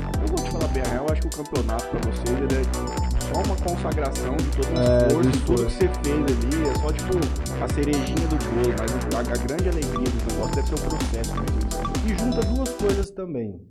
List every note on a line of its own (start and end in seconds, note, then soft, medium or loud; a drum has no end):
0.00 0.12 F#1 loud
0.00 3.05 E4 medium
0.00 13.04 B4 medium
0.00 3.62 A5 medium
0.14 0.49 E1 loud
0.14 0.22 B3 medium
0.14 0.22 E4 medium
0.14 0.22 G4 medium
0.14 kick loud
0.14 closed hi-hat medium
0.27 closed hi-hat soft
0.37 0.46 B3 medium
0.37 0.46 E4 medium
0.37 0.46 G4 medium
0.37 0.85 G5 medium
0.37 open hi-hat loud
0.51 0.96 E1 loud
0.51 closed hi-hat soft
0.61 kick loud
0.61 snare loud
0.61 closed hi-hat medium
0.75 closed hi-hat soft
0.85 1.29 B3 medium
0.85 1.29 E4 medium
0.85 1.29 G4 medium
0.85 snare medium
0.85 open hi-hat loud
1.08 kick loud
1.08 closed hi-hat medium
1.22 closed hi-hat soft
1.32 open hi-hat loud
1.45 closed hi-hat soft
1.55 kick loud
1.55 snare loud
1.55 closed hi-hat medium
1.69 1.75 B3 medium
1.69 1.75 E4 medium
1.69 1.75 G4 loud
1.69 closed hi-hat soft
1.79 2.00 B3 medium
1.79 2.00 E4 medium
1.79 2.00 G4 loud
1.79 open hi-hat loud
1.93 2.01 E1 medium
2.03 2.38 B1 loud
2.03 2.16 F#3 medium
2.03 2.16 B3 medium
2.03 11.03 B3 medium
2.03 2.16 D4 loud
2.03 kick loud
2.03 closed hi-hat medium
2.12 9.59 F#4 medium
2.16 closed hi-hat soft
2.25 2.71 F#3 medium
2.25 2.71 B3 medium
2.25 2.71 D4 medium
2.25 11.44 D5 medium
2.25 open hi-hat loud
2.40 2.85 B1 medium
2.50 kick loud
2.50 snare loud
2.50 closed hi-hat medium
2.64 closed hi-hat soft
2.74 2.87 F#3 medium
2.74 2.87 B3 medium
2.74 2.87 D4 loud
2.74 open hi-hat loud
2.87 3.09 B1 medium
2.87 2.94 A5 medium
2.97 3.06 A5 medium
2.97 kick loud
2.97 closed hi-hat medium
3.11 3.32 B1 medium
3.11 closed hi-hat soft
3.21 3.34 F#3 medium
3.21 3.34 B3 medium
3.21 3.34 D4 medium
3.21 open hi-hat loud
3.34 3.66 D2 loud
3.34 3.45 A5 medium
3.34 closed hi-hat soft
3.44 kick loud
3.44 snare loud
3.44 closed hi-hat medium
3.58 closed hi-hat soft
3.68 3.90 C2 loud
3.68 open hi-hat loud
3.92 4.27 B1 medium
3.92 4.00 F#3 medium
3.92 4.00 B3 medium
3.92 4.00 D4 medium
3.92 kick loud
3.92 closed hi-hat medium
4.05 closed hi-hat soft
4.15 4.24 F#3 medium
4.15 4.24 B3 medium
4.15 4.24 D4 medium
4.15 open hi-hat loud
4.29 4.74 B1 medium
4.39 kick loud
4.39 snare loud
4.39 closed hi-hat medium
4.53 closed hi-hat medium
4.63 5.07 F#3 medium
4.63 5.07 B3 medium
4.63 5.07 D4 loud
4.63 open hi-hat loud
4.76 4.98 B1 medium
4.76 4.83 E5 medium
4.86 4.95 E5 medium
4.86 kick loud
4.86 closed hi-hat medium
5.00 closed hi-hat soft
5.10 5.23 F#3 medium
5.10 5.23 B3 medium
5.10 5.23 D4 medium
5.10 open hi-hat loud
5.23 5.55 D2 medium
5.23 closed hi-hat soft
5.33 kick medium
5.33 snare loud
5.33 closed hi-hat medium
5.47 closed hi-hat medium
5.57 open hi-hat loud
5.81 6.16 B1 loud
5.81 5.94 F#3 loud
5.81 5.94 B3 medium
5.81 5.94 D4 loud
5.81 kick loud
5.81 closed hi-hat medium
5.94 closed hi-hat medium
6.04 6.49 F#3 medium
6.04 6.49 B3 medium
6.04 6.49 D4 medium
6.04 open hi-hat loud
6.18 6.63 B1 medium
6.28 kick loud
6.28 snare loud
6.28 closed hi-hat medium
6.41 closed hi-hat medium
6.51 6.65 F#3 medium
6.51 6.65 B3 medium
6.51 6.65 D4 loud
6.51 open hi-hat loud
6.65 6.87 B1 loud
6.65 6.72 A5 medium
6.75 6.84 A5 medium
6.75 kick loud
6.75 closed hi-hat medium
6.89 7.10 B1 medium
6.89 closed hi-hat soft
6.99 7.12 F#3 medium
6.99 7.12 B3 medium
6.99 7.12 D4 medium
6.99 open hi-hat loud
7.12 7.44 D2 loud
7.12 closed hi-hat soft
7.22 kick medium
7.22 snare loud
7.22 closed hi-hat medium
7.36 closed hi-hat medium
7.46 7.68 C2 loud
7.46 open hi-hat loud
7.70 8.05 B1 loud
7.70 7.78 F#3 medium
7.70 7.78 B3 medium
7.70 7.78 D4 loud
7.70 kick loud
7.70 closed hi-hat medium
7.70 noise sweep medium
7.83 closed hi-hat medium
7.93 8.02 F#3 medium
7.93 8.02 B3 medium
7.93 8.01 D4 medium
7.93 8.41 F#5 medium
7.93 open hi-hat loud
8.07 8.52 B1 loud
8.07 closed hi-hat soft
8.17 kick loud
8.17 snare loud
8.17 closed hi-hat medium
8.30 closed hi-hat medium
8.41 8.85 F#3 medium
8.41 8.85 B3 medium
8.41 8.85 D4 medium
8.41 snare medium
8.41 open hi-hat loud
8.54 8.76 B1 medium
8.64 closed hi-hat medium
8.78 8.86 B1 medium
8.78 closed hi-hat medium
8.88 9.10 B1 medium
8.88 9.01 F#3 medium
8.88 9.01 B3 medium
8.88 9.01 D4 medium
8.88 open hi-hat loud
9.01 closed hi-hat soft
9.11 9.46 B1 medium
9.11 snare loud
9.11 closed hi-hat medium
9.25 closed hi-hat medium
9.35 open hi-hat loud
9.49 open hi-hat medium
9.59 9.94 E1 medium
9.59 9.72 B3 loud
9.59 9.72 E4 medium
9.59 13.04 E4 medium
9.59 9.72 G4 loud
9.59 kick loud
9.59 closed hi-hat medium
9.59 ride medium
9.72 snare medium
9.72 closed hi-hat medium
9.82 10.27 B3 medium
9.82 10.27 E4 medium
9.82 10.27 G4 medium
9.82 13.04 G5 medium
9.82 snare medium
9.82 open hi-hat loud
9.82 ride medium
9.96 10.41 E1 medium
9.96 high woodblock medium
10.06 kick loud
10.06 snare loud
10.06 closed hi-hat medium
10.06 ride medium
10.19 snare medium
10.19 closed hi-hat medium
10.29 10.43 B3 medium
10.29 10.43 E4 medium
10.29 10.43 G4 loud
10.29 open hi-hat loud
10.29 ride medium
10.43 10.64 E1 medium
10.43 10.49 A5 medium
10.53 10.62 A5 medium
10.53 kick loud
10.53 closed hi-hat medium
10.53 ride medium
10.67 10.88 E1 medium
10.67 snare soft
10.67 closed hi-hat medium
10.77 10.90 B3 medium
10.77 10.90 E4 medium
10.77 10.90 G4 medium
10.77 open hi-hat loud
10.77 ride medium
10.90 11.22 G1 medium
10.90 11.01 A5 medium
10.90 closed hi-hat soft
11.00 kick medium
11.00 snare loud
11.00 closed hi-hat medium
11.00 ride medium
11.14 closed hi-hat medium
11.24 11.46 F#1 loud
11.24 open hi-hat loud
11.24 ride medium
11.37 high woodblock medium
11.48 11.83 E1 loud
11.48 11.56 B3 medium
11.48 11.56 E4 medium
11.48 11.56 G4 medium
11.48 kick loud
11.48 closed hi-hat medium
11.48 ride medium
11.61 closed hi-hat medium
11.71 11.79 B3 medium
11.71 11.79 E4 medium
11.71 11.79 G4 medium
11.71 open hi-hat loud
11.71 ride medium
11.85 12.30 E1 medium
11.85 snare soft
11.85 high woodblock medium
11.95 kick loud
11.95 snare loud
11.95 closed hi-hat medium
11.95 ride medium
12.08 closed hi-hat medium
12.18 12.63 B3 medium
12.18 12.63 E4 medium
12.18 12.63 G4 medium
12.18 open hi-hat loud
12.18 ride medium
12.32 12.53 E1 medium
12.32 12.38 E5 medium
12.42 12.51 E5 medium
12.42 kick loud
12.42 closed hi-hat medium
12.42 ride medium
12.56 closed hi-hat soft
12.66 12.79 B3 medium
12.66 12.79 E4 medium
12.66 12.79 G4 medium
12.66 open hi-hat loud
12.66 ride medium
12.79 13.04 G1 loud
12.79 snare soft
12.79 closed hi-hat soft
12.89 kick loud
12.89 snare loud
12.89 closed hi-hat medium
12.89 ride medium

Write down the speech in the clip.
Eu vou te falar bem a real, eu acho que o campeonato pra vocês, ele é tipo só uma consagração de todo o É, esforço, do de tudo que você fez ali, é só tipo a cerejinha do bolo, mas o- a, a grande alegria do negócio deve ser o processo mesmo em si. E junta duas coisas também.